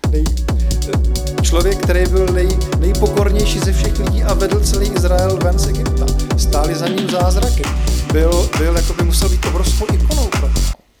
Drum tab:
HH |xxxxxxxxxxxxxxxx|xxxxxxxxxxxxxxxx|xxxxxxxxxxxxxxxx|xxxxxxxxxxxx----|
CP |----------------|----------------|----------------|----------------|
SD |----------------|----------------|----------------|-------------ooo|
BD |o-o-o---o---o---|o-o-o---o---o---|o-o-o---o---o---|o-o-o---o-------|

HH |xxoxxxoxxxoxxxox|xxoxxxoxxxoxxxox|
CP |----x-------x---|----x-------x---|
SD |----------------|----------------|
BD |o-o-o---o---o---|o-o-o---o---o---|